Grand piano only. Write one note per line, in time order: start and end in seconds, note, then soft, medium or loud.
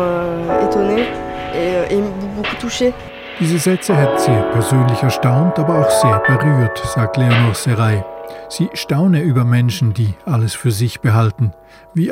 0.00 3.99 E3 soft
0.00 4.00 A3 soft
0.00 0.47 B3 soft
0.00 0.48 C#4 soft
0.00 4.04 G4 soft
0.48 4.01 B3 soft
0.48 4.00 C#4 soft
0.48 4.02 E4 soft
0.48 4.02 A4 soft
3.89 8.06 D2 soft
3.96 8.13 D3 soft
4.02 8.18 C#4 soft
4.08 8.24 E4 soft
4.14 8.31 F#4 soft
5.66 9.79 A4 soft
5.74 9.87 C#5 soft
5.82 9.95 E5 soft
5.91 10.04 A5 soft
6.02 10.14 C#6 soft
6.12 10.25 E6 soft
6.24 10.37 A6 soft